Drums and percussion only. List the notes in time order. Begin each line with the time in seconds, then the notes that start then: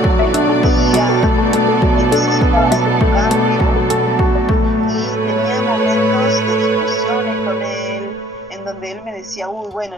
0.04 kick
0.34 closed hi-hat
0.63 kick
0.94 closed hi-hat
1.23 kick
1.53 closed hi-hat
1.82 kick
2.12 closed hi-hat
2.41 kick
2.72 closed hi-hat
3.01 kick
3.31 closed hi-hat
3.60 kick
3.90 closed hi-hat
4.19 kick
4.49 kick